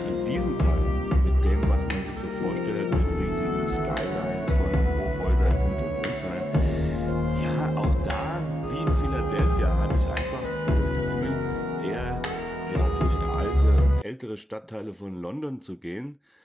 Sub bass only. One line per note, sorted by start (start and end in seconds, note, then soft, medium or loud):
0.34 0.44 A#1 soft
0.60 0.80 A#1 medium
0.86 0.96 C2 soft
1.11 1.53 C2 medium
2.93 3.34 E1 loud
3.70 3.91 G#1 medium
4.48 4.58 A1 soft
4.74 4.94 A1 medium
5.00 5.10 B1 soft
5.26 5.67 B1 medium
6.55 7.37 D#1 medium
7.84 8.04 F1 medium
8.62 8.72 G#1 soft
8.87 9.08 G#1 medium
9.13 9.24 A#1 soft
9.39 9.80 A#1 medium
10.68 11.51 F#1 loud
11.98 12.18 E1 medium
12.75 12.86 G#1 soft
13.01 13.22 G#1 medium
13.27 13.37 C#2 soft
13.53 13.94 C#2 medium